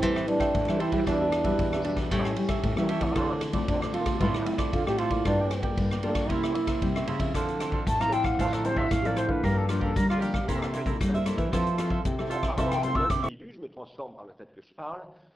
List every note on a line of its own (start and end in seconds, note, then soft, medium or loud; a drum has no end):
0.00 0.51 A2 soft
0.00 0.25 E3 medium
0.00 0.24 G3 medium
0.00 0.27 C4 medium
0.00 0.24 C4 medium
0.00 0.24 E4 medium
0.00 0.14 A4 medium
0.00 0.14 C5 medium
0.00 0.15 E5 medium
0.00 0.15 G5 medium
0.00 kick medium
0.00 ride soft
0.16 0.27 C5 soft
0.16 0.27 E5 soft
0.16 0.28 G5 soft
0.16 cross-stick medium
0.27 0.52 G3 medium
0.27 0.53 C4 medium
0.27 0.82 D4 loud
0.27 0.53 E4 medium
0.27 muted cavaquinho stroke soft
0.27 ride soft
0.40 0.66 C5 soft
0.40 0.66 E5 medium
0.40 0.66 G5 medium
0.40 kick medium
0.40 cross-stick medium
0.40 ride soft
0.54 0.66 A2 medium
0.54 1.04 E3 medium
0.54 kick medium
0.54 ride soft
0.68 1.01 E3 medium
0.68 0.90 G3 medium
0.68 0.90 C4 medium
0.68 0.90 E4 medium
0.68 0.79 C5 soft
0.68 0.79 E5 soft
0.68 0.80 G5 soft
0.68 cross-stick medium
0.79 1.07 E4 medium
0.79 0.92 A4 medium
0.79 0.93 C5 medium
0.79 0.92 E5 medium
0.79 0.91 G5 medium
0.79 ride soft
0.92 1.41 G3 medium
0.92 1.41 D4 medium
0.92 1.41 F#4 medium
0.92 1.06 C5 soft
0.92 1.05 E5 soft
0.92 1.05 G5 soft
0.92 kick medium
0.92 ride soft
1.07 1.51 E2 medium
1.07 1.57 E3 medium
1.07 1.19 D4 medium
1.07 1.82 D4 loud
1.07 1.19 G4 medium
1.07 1.19 B4 medium
1.07 1.19 E5 medium
1.07 kick medium
1.07 cross-stick medium
1.07 ride soft
1.21 1.32 G4 soft
1.21 1.32 B4 soft
1.21 1.32 E5 soft
1.32 muted cavaquinho stroke soft
1.32 cross-stick medium
1.32 ride soft
1.44 1.80 G3 medium
1.44 1.81 D4 medium
1.44 1.81 F#4 medium
1.44 1.71 G4 soft
1.44 1.71 B4 medium
1.44 1.70 E5 medium
1.44 kick medium
1.44 ride soft
1.58 2.12 E2 medium
1.58 2.09 B2 medium
1.58 kick medium
1.58 ride soft
1.73 1.84 G4 soft
1.73 1.84 B4 soft
1.73 1.85 E5 soft
1.73 cross-stick medium
1.84 2.07 G3 soft
1.84 2.10 D4 medium
1.84 2.07 D4 medium
1.84 1.97 D4 medium
1.84 2.07 F#4 medium
1.84 2.10 G4 medium
1.84 2.10 B4 medium
1.84 2.11 E5 medium
1.84 ride soft
1.97 kick medium
1.97 cross-stick medium
1.97 ride medium
2.11 2.61 A2 medium
2.11 2.34 A2 medium
2.11 2.33 G3 medium
2.11 2.86 C#4 medium
2.11 2.34 C#4 medium
2.11 2.34 E4 medium
2.11 2.24 G4 medium
2.11 2.24 A4 medium
2.11 2.24 C#5 medium
2.11 2.24 E5 medium
2.11 kick medium
2.11 ride soft
2.25 2.36 A4 soft
2.25 2.36 C#5 soft
2.25 2.36 E5 soft
2.25 cross-stick medium
2.36 2.72 G3 medium
2.36 2.72 C#4 medium
2.36 2.73 E4 medium
2.36 muted cavaquinho stroke soft
2.36 ride soft
2.49 2.76 A4 medium
2.49 2.75 C#5 medium
2.49 2.75 E5 medium
2.49 kick medium
2.49 cross-stick medium
2.49 ride medium
2.63 2.75 A2 loud
2.63 3.13 E3 medium
2.63 kick medium
2.63 ride medium
2.77 3.11 E3 medium
2.77 2.99 G3 medium
2.77 2.99 C#4 medium
2.77 2.99 E4 medium
2.77 2.88 A4 soft
2.77 2.89 C#5 soft
2.77 2.89 E5 medium
2.77 cross-stick medium
2.89 3.02 G4 medium
2.89 3.02 A4 medium
2.89 3.01 C#5 medium
2.89 3.00 E5 medium
2.89 ride soft
3.00 3.50 A3 medium
3.00 3.50 C4 medium
3.00 3.51 F4 medium
3.00 3.15 A4 soft
3.00 3.15 C#5 soft
3.00 kick medium
3.00 ride soft
3.15 3.65 D3 medium
3.15 3.61 D3 loud
3.15 3.28 F4 medium
3.15 3.28 A4 medium
3.15 3.29 C5 medium
3.15 3.29 D5 medium
3.15 kick medium
3.15 cross-stick medium
3.15 ride soft
3.30 3.41 A4 soft
3.30 3.41 C5 soft
3.30 3.41 D5 soft
3.41 muted cavaquinho stroke soft
3.41 cross-stick medium
3.41 ride soft
3.52 3.89 A3 medium
3.52 3.89 C4 medium
3.52 3.89 F4 medium
3.52 3.80 A4 soft
3.52 3.80 C5 medium
3.52 3.79 D5 medium
3.52 kick medium
3.52 ride soft
3.68 4.18 A2 medium
3.68 4.21 D3 medium
3.68 3.80 D4 medium
3.68 kick medium
3.68 ride soft
3.82 3.93 A4 soft
3.82 3.93 C5 soft
3.82 3.93 D5 soft
3.82 cross-stick medium
3.93 4.09 A3 medium
3.93 4.09 C4 medium
3.93 4.18 F4 medium
3.93 4.19 F4 soft
3.93 4.09 F4 medium
3.93 4.19 A4 soft
3.93 4.20 C5 soft
3.93 4.20 D5 medium
3.93 ride soft
4.06 kick medium
4.06 cross-stick medium
4.06 ride medium
4.20 4.43 A2 medium
4.20 4.70 D3 medium
4.20 4.42 A3 medium
4.20 4.43 C4 medium
4.20 4.74 E4 medium
4.20 4.33 F4 medium
4.20 4.43 F4 medium
4.20 4.33 A4 medium
4.20 4.33 C5 medium
4.20 4.33 D5 medium
4.20 kick medium
4.20 ride soft
4.34 4.45 C5 soft
4.34 4.46 D5 soft
4.34 cross-stick medium
4.45 4.81 A3 medium
4.45 4.81 C4 medium
4.45 4.82 F4 medium
4.45 muted cavaquinho stroke soft
4.45 ride soft
4.58 4.85 A4 medium
4.58 4.84 C5 medium
4.58 4.84 D5 medium
4.58 kick medium
4.58 cross-stick medium
4.58 ride soft
4.72 5.22 A2 medium
4.72 4.84 D3 medium
4.72 4.86 F4 medium
4.72 kick medium
4.72 ride soft
4.86 5.20 A2 medium
4.86 5.08 A3 medium
4.86 5.08 C4 medium
4.86 5.08 F4 medium
4.86 5.00 G4 loud
4.86 4.98 A4 soft
4.86 4.98 C5 soft
4.86 4.99 D5 soft
4.86 cross-stick medium
4.98 5.25 F4 medium
4.98 5.11 F4 medium
4.98 5.11 A4 medium
4.98 5.10 C5 medium
4.98 5.10 D5 medium
4.98 ride soft
5.10 5.60 A#3 medium
5.10 5.60 F4 medium
5.10 5.60 A4 medium
5.10 5.24 A4 soft
5.10 5.24 C5 soft
5.10 5.24 D5 soft
5.10 kick medium
5.10 ride soft
5.25 5.70 G2 loud
5.25 5.75 G3 medium
5.25 5.75 D4 medium
5.25 5.37 F4 medium
5.25 5.38 A#4 medium
5.25 5.38 D5 medium
5.25 5.38 G5 medium
5.25 kick medium
5.25 cross-stick medium
5.25 ride soft
5.40 5.50 A#4 soft
5.40 5.51 D5 soft
5.40 5.51 G5 soft
5.51 muted cavaquinho stroke soft
5.51 cross-stick medium
5.51 ride soft
5.63 5.99 A#3 medium
5.63 5.99 F4 medium
5.63 5.99 A4 medium
5.63 5.90 A#4 soft
5.63 5.89 D5 medium
5.63 5.89 G5 medium
5.63 kick medium
5.63 ride soft
5.78 6.30 G2 medium
5.78 6.27 D3 medium
5.78 kick medium
5.78 ride soft
5.91 6.02 A#4 soft
5.91 6.03 D5 soft
5.91 6.03 G5 soft
5.91 cross-stick medium
6.02 6.25 A#3 medium
6.02 6.30 D4 medium
6.02 6.29 F4 soft
6.02 6.25 F4 medium
6.02 6.26 A4 medium
6.02 6.29 A#4 soft
6.02 6.29 D5 medium
6.02 6.29 G5 medium
6.02 ride soft
6.15 kick medium
6.15 cross-stick medium
6.15 ride medium
6.29 6.79 C3 medium
6.29 6.52 C3 medium
6.29 6.52 A#3 medium
6.29 6.52 C#4 medium
6.29 7.08 E4 loud
6.29 6.42 E4 medium
6.29 6.52 E4 medium
6.29 6.42 A#4 medium
6.29 6.42 C5 medium
6.29 6.43 E5 medium
6.29 kick medium
6.29 ride soft
6.44 6.54 A#4 soft
6.44 6.55 C5 soft
6.44 6.55 E5 soft
6.44 cross-stick medium
6.55 6.91 A#3 medium
6.55 6.91 C#4 medium
6.55 6.91 E4 medium
6.55 muted cavaquinho stroke soft
6.55 ride soft
6.67 6.94 A#4 medium
6.67 6.94 C5 medium
6.67 6.93 E5 medium
6.67 kick medium
6.67 cross-stick medium
6.67 ride medium
6.82 7.06 C3 medium
6.82 7.32 G3 medium
6.82 kick medium
6.82 ride soft
6.95 7.17 A#3 medium
6.95 7.18 C#4 medium
6.95 7.18 E4 medium
6.95 7.06 A#4 soft
6.95 7.07 C5 soft
6.95 7.07 E5 medium
6.95 cross-stick medium
7.07 7.32 C#3 medium
7.07 7.20 E4 medium
7.07 7.20 A#4 medium
7.07 7.19 C5 medium
7.07 7.18 E5 medium
7.07 ride soft
7.19 7.57 F3 medium
7.19 7.58 C4 medium
7.19 7.58 E4 medium
7.19 7.33 A#4 soft
7.19 7.33 C5 soft
7.19 7.33 E5 soft
7.19 kick medium
7.19 ride soft
7.33 7.84 D3 medium
7.33 7.79 D3 medium
7.33 7.59 D4 medium
7.33 7.59 A4 medium
7.33 7.60 C5 medium
7.33 7.60 F5 medium
7.33 kick medium
7.33 cross-stick medium
7.33 closed hi-hat medium
7.48 closed hi-hat soft
7.59 7.95 F3 medium
7.59 7.95 C4 medium
7.59 7.71 D4 medium
7.59 7.95 E4 medium
7.59 7.72 A4 soft
7.59 7.72 C5 medium
7.59 7.72 F5 medium
7.59 cross-stick medium
7.59 closed hi-hat medium
7.72 7.82 D4 medium
7.72 7.82 A4 medium
7.72 7.82 C5 medium
7.72 7.83 F5 medium
7.72 kick medium
7.86 8.36 A2 medium
7.86 8.31 A2 medium
7.86 8.02 A5 medium
7.86 kick medium
7.86 closed hi-hat medium
7.99 8.35 F3 medium
7.99 8.35 C4 medium
7.99 8.35 E4 medium
7.99 8.11 A4 soft
7.99 8.12 C5 soft
7.99 8.12 F5 soft
7.99 8.13 A#5 medium
7.99 cross-stick medium
7.99 closed hi-hat soft
8.12 8.24 D4 medium
8.12 8.25 A4 medium
8.12 8.24 C5 medium
8.12 8.23 F5 medium
8.12 8.26 G5 medium
8.12 closed hi-hat soft
8.24 8.38 A4 soft
8.24 8.38 C5 soft
8.24 8.37 F5 soft
8.24 8.41 F#5 medium
8.24 kick medium
8.24 cross-stick medium
8.38 8.84 A2 medium
8.38 8.88 D3 soft
8.38 8.61 F3 medium
8.38 8.61 C4 medium
8.38 8.63 D4 medium
8.38 8.61 E4 medium
8.38 8.64 A4 medium
8.38 8.64 C5 medium
8.38 8.54 F5 medium
8.38 8.65 F5 medium
8.38 kick medium
8.38 closed hi-hat medium
8.53 8.66 A4 medium
8.53 cross-stick medium
8.53 closed hi-hat soft
8.64 9.00 F3 medium
8.64 9.00 C4 medium
8.64 8.75 D4 soft
8.64 9.00 E4 medium
8.64 8.75 A4 soft
8.64 8.79 C5 medium
8.64 8.76 C5 medium
8.64 8.76 F5 medium
8.64 closed hi-hat soft
8.76 8.86 D4 medium
8.76 8.87 A4 medium
8.76 8.87 C5 medium
8.76 8.93 E5 medium
8.76 8.87 F5 medium
8.76 kick medium
8.91 9.41 A2 medium
8.91 9.25 A2 medium
8.91 9.07 F5 medium
8.91 kick medium
8.91 cross-stick medium
8.91 closed hi-hat medium
9.05 9.27 F3 medium
9.05 9.27 C4 medium
9.05 9.27 E4 medium
9.05 9.16 A4 medium
9.05 9.16 C5 medium
9.05 9.18 D5 medium
9.05 9.17 F5 medium
9.05 closed hi-hat soft
9.16 9.29 D4 soft
9.16 9.29 A4 medium
9.16 9.31 C5 medium
9.16 9.28 C5 medium
9.16 9.27 F5 medium
9.16 cross-stick medium
9.16 closed hi-hat soft
9.27 9.40 D3 medium
9.27 9.65 F3 medium
9.27 9.65 A#3 medium
9.27 9.65 D4 medium
9.27 9.42 A4 soft
9.27 9.45 B4 medium
9.27 9.42 C5 soft
9.27 9.42 F5 soft
9.27 kick medium
9.43 9.88 G2 loud
9.43 9.94 G2 medium
9.43 9.67 G4 medium
9.43 9.68 A#4 medium
9.43 9.59 A#4 medium
9.43 9.68 D5 medium
9.43 9.69 F5 medium
9.43 kick medium
9.43 cross-stick medium
9.43 closed hi-hat medium
9.57 9.68 A4 medium
9.68 10.03 F3 medium
9.68 10.04 A#3 medium
9.68 10.04 D4 medium
9.68 9.83 F4 soft
9.68 9.79 G4 soft
9.68 9.79 A#4 medium
9.68 9.80 D5 medium
9.68 9.80 F5 medium
9.68 cross-stick medium
9.68 closed hi-hat soft
9.80 9.91 G4 medium
9.80 9.97 A4 medium
9.80 9.91 A#4 medium
9.80 9.91 D5 medium
9.80 9.91 F5 medium
9.80 kick medium
9.96 10.46 D3 medium
9.96 10.41 G3 medium
9.96 10.08 A#4 medium
9.96 kick medium
9.96 closed hi-hat medium
10.09 10.17 F4 medium
10.09 10.20 A#4 soft
10.09 10.20 D5 soft
10.09 10.20 F5 soft
10.09 cross-stick medium
10.20 10.37 F3 medium
10.20 10.37 A#3 medium
10.20 10.38 D4 medium
10.20 10.33 G4 medium
10.20 10.33 A#4 medium
10.20 10.32 D5 medium
10.20 10.32 F5 medium
10.20 closed hi-hat soft
10.33 10.47 A#4 soft
10.33 10.47 D5 soft
10.33 10.46 F5 soft
10.33 kick medium
10.33 cross-stick medium
10.48 10.98 C3 medium
10.48 10.93 C3 medium
10.48 10.73 A#3 soft
10.48 10.72 E4 medium
10.48 10.73 E4 medium
10.48 10.73 A4 medium
10.48 10.72 A#4 medium
10.48 10.73 C5 medium
10.48 10.73 E5 medium
10.48 kick medium
10.48 closed hi-hat medium
10.62 cross-stick medium
10.73 10.85 E4 soft
10.73 10.85 A#4 medium
10.73 10.85 C5 medium
10.73 10.85 E5 medium
10.73 closed hi-hat soft
10.86 11.22 A#3 medium
10.86 10.96 E4 medium
10.86 11.22 E4 medium
10.86 11.22 A4 medium
10.86 10.96 A#4 medium
10.86 10.96 C5 medium
10.86 10.96 E5 medium
10.86 kick medium
10.86 closed hi-hat soft
11.01 11.51 G2 medium
11.01 11.34 G3 medium
11.01 kick medium
11.01 cross-stick medium
11.01 closed hi-hat medium
11.14 11.25 A#4 medium
11.14 11.25 C5 medium
11.14 11.25 E5 medium
11.14 closed hi-hat soft
11.25 11.43 A#3 medium
11.25 11.38 E4 soft
11.25 11.44 E4 medium
11.25 11.44 A4 medium
11.25 11.38 A#4 medium
11.25 11.37 C5 medium
11.25 11.36 E5 medium
11.25 cross-stick medium
11.25 closed hi-hat medium
11.37 11.49 E3 medium
11.37 11.52 A#4 soft
11.37 11.51 C5 soft
11.37 11.51 E5 soft
11.37 kick medium
11.37 closed hi-hat soft
11.52 12.03 F3 medium
11.52 11.98 F3 loud
11.52 11.68 C4 medium
11.52 11.68 E4 medium
11.52 11.77 F4 medium
11.52 11.77 A4 medium
11.52 11.69 A4 medium
11.52 11.77 C5 medium
11.52 11.78 E5 medium
11.52 kick medium
11.52 cross-stick medium
11.52 closed hi-hat medium
11.67 closed hi-hat soft
11.78 12.14 C4 medium
11.78 12.14 E4 medium
11.78 11.89 F4 medium
11.78 11.89 A4 medium
11.78 12.14 A4 medium
11.78 11.90 C5 medium
11.78 11.90 E5 medium
11.78 cross-stick medium
11.78 closed hi-hat soft
11.90 12.00 F4 medium
11.90 12.00 A4 medium
11.90 12.01 C5 medium
11.90 12.01 E5 medium
11.90 kick medium
12.05 12.50 C3 medium
12.05 12.55 C3 medium
12.05 kick medium
12.05 closed hi-hat medium
12.19 12.54 C4 medium
12.19 12.54 E4 medium
12.19 12.54 A4 medium
12.19 12.29 A4 soft
12.19 12.30 C5 soft
12.19 12.30 E5 soft
12.19 cross-stick medium
12.19 closed hi-hat soft
12.30 12.43 F4 medium
12.30 12.43 A4 medium
12.30 12.43 C5 medium
12.30 12.42 E5 medium
12.30 closed hi-hat soft
12.43 12.56 A4 soft
12.43 12.56 C5 soft
12.43 12.56 E5 soft
12.43 kick medium
12.43 cross-stick medium
12.57 13.02 C3 medium
12.57 13.07 F3 medium
12.57 12.73 C4 medium
12.57 12.73 E4 medium
12.57 12.81 F4 medium
12.57 12.82 A4 medium
12.57 12.73 A4 medium
12.57 12.82 C5 medium
12.57 12.83 E5 medium
12.57 kick medium
12.57 closed hi-hat medium
12.71 12.84 G5 medium
12.71 cross-stick medium
12.71 closed hi-hat soft
12.82 13.08 C4 medium
12.82 13.08 E4 medium
12.82 12.94 F4 medium
12.82 12.94 A4 medium
12.82 13.08 A4 medium
12.82 12.94 C5 medium
12.82 12.94 E5 medium
12.82 12.97 C6 medium
12.82 closed hi-hat soft
12.95 13.05 F4 medium
12.95 13.05 A4 medium
12.95 13.05 C5 medium
12.95 13.05 E5 medium
12.95 13.11 E6 medium
12.95 kick medium
13.09 13.29 C3 medium
13.09 13.25 D6 medium
13.09 kick medium
13.09 cross-stick medium
13.09 closed hi-hat medium
13.22 13.29 C4 medium
13.22 13.29 E4 medium
13.22 13.29 A4 medium
13.22 13.29 C5 medium
13.22 13.29 E5 medium
13.22 13.29 C#6 medium
13.22 closed hi-hat soft